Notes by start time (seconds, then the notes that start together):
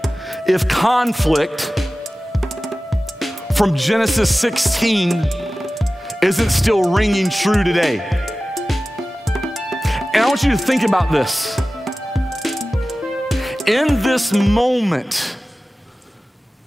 Already playing: D5 E5
0.04 kick, closed hi-hat, high bongo
0.33 closed hi-hat
0.62 kick, closed hi-hat
0.78 high bongo
0.91 F5
1.07 closed hi-hat
1.19 D5, kick
1.36 closed hi-hat
1.48 D5
1.65 closed hi-hat
1.77 kick, snare
2.06 E5, closed hi-hat
2.35 kick
2.43 high bongo
2.51 closed hi-hat, high bongo
2.57 high bongo
2.64 closed hi-hat, high bongo
2.72 high bongo
2.92 kick
3.09 closed hi-hat
3.21 F5, snare
3.38 closed hi-hat
3.50 D5, kick
3.79 C5
4.08 kick, snare, closed hi-hat
4.16 kick
4.24 kick
4.30 kick
4.37 E5, closed hi-hat
4.53 high bongo
4.66 kick, closed hi-hat, high bongo
4.82 high bongo
4.95 F5
5.11 closed hi-hat, high bongo
5.23 D5, kick
5.31 closed hi-hat
5.40 high bongo
5.43 high bongo
5.46 high bongo
5.49 high bongo
5.52 high bongo
5.56 high bongo
5.60 high bongo
5.64 high bongo
5.68 closed hi-hat
5.77 closed hi-hat
5.81 F5, kick
5.87 closed hi-hat
6.10 closed hi-hat
6.39 kick, snare, closed hi-hat
6.43 kick
6.47 kick
6.51 kick
6.55 kick
6.58 kick
6.61 kick
6.64 D5, kick
6.84 closed hi-hat
6.96 F4 F5, kick, high bongo
7.13 high bongo
7.25 G5, closed hi-hat
7.41 F4
7.54 F5, kick, closed hi-hat
7.70 A4
7.83 E4 A5, snare, closed hi-hat
7.99 F5
8.12 F5, kick
8.28 A4, closed hi-hat
8.41 F5 G5
8.57 F4, closed hi-hat
8.69 A5, kick, snare
8.86 closed hi-hat
8.98 F4 F5, high bongo
9.14 F5
9.27 A4 G5, kick, closed hi-hat
9.35 high bongo
9.43 E4, high bongo
9.56 F5 A5, closed hi-hat
9.72 F5, high bongo
9.85 A4, kick, closed hi-hat
10.01 F5, high bongo
10.14 F4 A#5, snare
10.16 snare
10.19 snare
10.22 snare
10.23 snare
10.27 snare, closed hi-hat
10.43 G5, kick
10.59 F4, closed hi-hat
10.62 closed hi-hat
10.67 closed hi-hat
10.71 F5 A5, closed hi-hat
10.77 closed hi-hat
10.81 closed hi-hat
10.88 A4, closed hi-hat
11.00 E4 A5, kick
11.16 F5
11.29 E5 F5, closed hi-hat
11.45 A4
11.58 C5, kick, closed hi-hat, high bongo
11.74 C4
11.87 G5, closed hi-hat, high bongo
11.92 closed hi-hat
11.97 closed hi-hat
12.16 C4, kick
12.32 C5, closed hi-hat
12.35 closed hi-hat
12.38 closed hi-hat
12.42 E4, snare, closed hi-hat
12.45 closed hi-hat
12.49 closed hi-hat
12.53 closed hi-hat
12.57 A#3, closed hi-hat
12.61 closed hi-hat
12.73 A#4 C5, kick
12.90 C5, closed hi-hat
13.02 E4 C5
13.19 C5
13.31 C4, kick, snare, closed hi-hat
13.60 E5, closed hi-hat, high bongo
13.76 C4
13.89 C5, kick, closed hi-hat, high bongo
14.05 E4, high bongo
14.18 A#3 F5
14.34 C5, closed hi-hat
14.40 high bongo
14.46 C5, kick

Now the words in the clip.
if conflict from Genesis 16 isn't still ringing true today. And I want you to think about this. In this moment,